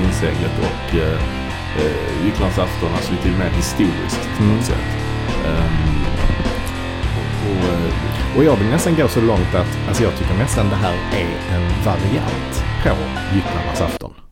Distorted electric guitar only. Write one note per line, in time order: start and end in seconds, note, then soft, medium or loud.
0.03 0.60 D2 medium
0.03 0.61 A2 medium
0.03 0.61 D3 medium
0.60 0.88 C3 medium
0.60 0.88 G3 medium
0.60 0.89 C4 loud
0.88 1.18 D2 medium
0.88 1.19 A2 medium
0.88 1.19 D3 medium
1.19 1.48 C3 medium
1.19 1.49 G3 medium
1.19 1.48 C4 loud
1.49 2.36 F2 medium
1.49 2.36 C3 medium
1.49 2.36 F3 medium
2.37 2.94 D2 medium
2.37 2.94 A2 medium
2.37 2.95 D3 loud
2.95 3.22 C3 medium
2.95 3.23 G3 medium
2.95 3.24 C4 medium
3.23 3.52 D2 medium
3.23 3.53 A2 medium
3.23 3.53 D3 loud
3.52 3.81 C3 medium
3.52 3.82 G3 medium
3.52 3.82 C4 medium
3.82 4.10 F2 medium
3.82 4.11 C3 medium
3.82 4.11 F3 medium
4.11 4.69 F2 medium
4.11 4.70 C3 medium
4.11 4.70 F3 medium
4.70 5.27 D2 medium
4.70 5.27 A2 medium
4.70 5.28 D3 medium
5.27 5.55 C3 medium
5.27 5.56 G3 medium
5.27 5.57 C4 loud
5.56 5.85 D2 medium
5.56 5.85 A2 loud
5.56 5.86 D3 loud
5.87 6.15 C3 medium
5.87 6.16 G3 loud
5.87 6.16 C4 loud
6.16 7.03 F2 medium
6.16 7.03 C3 medium
6.16 7.03 F3 medium
7.03 7.59 D2 medium
7.03 7.60 A2 loud
7.03 7.60 D3 medium
7.60 7.89 C3 medium
7.60 7.89 G3 loud
7.60 7.90 C4 loud
7.90 8.18 D2 medium
7.90 8.19 A2 loud
7.90 8.19 D3 medium
8.18 8.48 C3 medium
8.18 8.48 G3 medium
8.18 8.48 C4 medium
8.49 9.35 F2 medium
8.49 9.36 C3 medium
8.49 9.36 F3 loud
9.35 9.93 D2 medium
9.35 9.94 A2 medium
9.35 9.94 D3 loud
9.94 10.23 C3 medium
9.94 10.23 G3 loud
9.94 10.23 C4 loud
10.25 10.52 D2 medium
10.25 10.53 A2 medium
10.25 10.53 D3 medium
10.53 10.81 C3 medium
10.53 10.81 G3 medium
10.53 10.82 C4 medium
10.82 11.69 F2 medium
10.82 11.69 C3 medium
10.82 11.69 F3 medium
11.69 12.27 D2 medium
11.69 12.27 A2 medium
11.69 12.28 D3 loud
12.28 12.56 C3 medium
12.28 12.57 G3 loud
12.28 12.57 C4 medium
12.58 12.86 D2 medium
12.58 12.86 A2 medium
12.58 12.86 D3 loud
12.86 13.15 C3 medium
12.86 13.15 G3 medium
12.86 13.15 C4 medium
13.16 13.44 F2 medium
13.16 13.44 C3 medium
13.16 13.45 F3 loud
13.46 13.97 F2 medium
13.46 13.97 C3 medium
13.46 13.97 F3 loud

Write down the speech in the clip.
inseglet och eh, eh, Gycklarnas afton. Alltså lite mer historiskt på Mm. något sätt. Ehm, och, och, eh, Och jag vill nästan gå så långt att alltså jag tycker nästan det här är en variant på Gycklarnas afton.